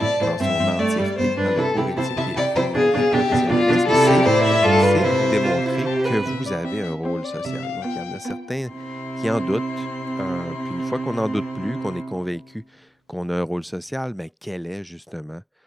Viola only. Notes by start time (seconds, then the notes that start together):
0.00 E4
0.20 E4
0.40 C4
0.59 C4
0.79 A3
0.99 G3
1.18 B3
1.37 D4
1.58 E4
1.77 E4
1.97 E4
2.17 E4
2.36 E4
2.56 E4
2.74 D4
2.94 D4
3.13 D4
3.32 D4
3.49 D4
3.70 D4
3.88 E4
4.25 E4
4.63 F4
5.04 E4
5.44 F4
5.65 E4
5.86 G4
6.05 B4
6.65 C4
7.05 C4
7.85 B3
8.26 B3
8.70 C4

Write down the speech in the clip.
dans son entièreté, hein, le cours éthique et, professionnalisme, c'est c'est de vous démontrer que vous avez un rôle social. Donc, il y en a certains qui en doutent. Euh, puis une fois qu'on n'en doute plus, qu'on est convaincu qu'on a un rôle social, bien, quel est justement